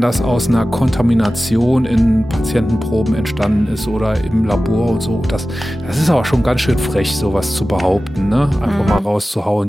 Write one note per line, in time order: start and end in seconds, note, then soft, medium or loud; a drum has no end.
0.00 0.15 D3 medium
0.00 0.10 A3 medium
0.00 0.51 A3 medium
0.00 0.11 C4 medium
0.00 0.87 C4 medium
0.00 0.13 D4 medium
0.00 0.14 F#4 medium
0.00 0.16 F#4 medium
0.10 2.27 F3 medium
0.10 2.28 A3 medium
0.15 1.94 F1 medium
0.15 2.33 F3 medium
0.15 2.30 C4 medium
0.15 1.23 E4 medium
0.15 2.31 E4 medium
0.15 kick medium
0.15 closed hi-hat medium
0.20 2.32 G4 medium
0.51 1.61 A3 medium
0.51 closed hi-hat soft
0.88 3.06 C4 soft
0.88 kick medium
0.88 closed hi-hat medium
1.24 1.96 E4 medium
1.24 finger snap medium
1.24 closed hi-hat medium
1.61 2.69 A3 medium
1.61 closed hi-hat soft
1.97 2.30 C#2 medium
1.97 2.33 E4 medium
1.97 kick medium
1.97 closed hi-hat medium
2.29 4.45 E3 medium
2.29 4.47 A3 medium
2.33 3.75 D2 medium
2.33 4.52 D3 medium
2.33 4.48 C4 medium
2.33 4.49 D4 medium
2.33 3.42 F#4 medium
2.33 kick medium
2.33 closed hi-hat medium
2.39 4.50 F#4 medium
2.69 3.78 A3 medium
2.69 closed hi-hat soft
3.06 3.24 A#3 medium
3.06 closed hi-hat medium
3.24 4.59 C4 soft
3.42 3.59 E4 medium
3.42 finger snap medium
3.42 closed hi-hat medium
3.59 4.14 F#4 soft
3.78 4.13 A1 medium
3.78 4.89 A3 medium
3.78 closed hi-hat soft
4.15 4.48 E2 medium
4.15 4.52 F#4 medium
4.15 kick medium
4.15 closed hi-hat medium
4.47 6.63 F3 medium
4.47 6.65 A3 medium
4.51 6.30 F1 medium
4.51 6.70 F3 medium
4.51 6.66 C4 medium
4.51 5.61 E4 medium
4.51 6.67 E4 medium
4.51 kick loud
4.51 closed hi-hat medium
4.57 4.61 F4 medium
4.63 6.72 G4 medium
4.88 5.97 A3 medium
4.88 closed hi-hat soft
5.24 7.42 C4 medium
5.24 kick medium
5.24 closed hi-hat medium
5.60 6.33 E4 medium
5.60 finger snap medium
5.60 closed hi-hat medium
5.97 7.06 A3 medium
5.97 closed hi-hat soft
6.33 6.67 C#2 medium
6.33 6.70 E4 medium
6.33 kick medium
6.33 closed hi-hat medium
6.65 8.82 E3 medium
6.65 8.83 A3 medium
6.70 8.12 D2 medium
6.70 8.86 D3 medium
6.70 8.84 C4 medium
6.70 8.86 D4 medium
6.70 7.78 F#4 medium
6.70 kick medium
6.70 closed hi-hat medium
6.75 8.87 F#4 medium
7.06 8.15 A3 medium
7.06 closed hi-hat soft
7.43 8.98 C4 medium
7.43 closed hi-hat medium
7.79 7.97 E4 medium
7.79 finger snap loud
7.79 closed hi-hat medium
7.97 8.50 F#4 medium
8.15 8.49 A1 medium
8.15 8.98 A3 soft
8.15 closed hi-hat medium
8.51 8.85 E2 medium
8.51 8.95 F#4 medium
8.51 kick medium
8.51 closed hi-hat medium
8.84 8.98 C3 medium
8.84 8.98 F3 medium
8.84 8.98 A3 medium
8.84 8.98 A3 loud
8.84 8.98 E4 loud
8.88 8.98 F2 loud
8.88 8.98 C3 medium
8.88 8.98 C4 medium
8.88 8.98 E4 medium
8.88 kick loud
8.88 closed hi-hat medium
8.94 8.98 G4 medium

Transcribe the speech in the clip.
das aus einer Kontamination in Patientenproben entstanden ist oder im Labor und so. Das, das ist aber schon ganz schön frech, sowas zu behaupten, ne? Einfach mhm. mal rauszuhauen,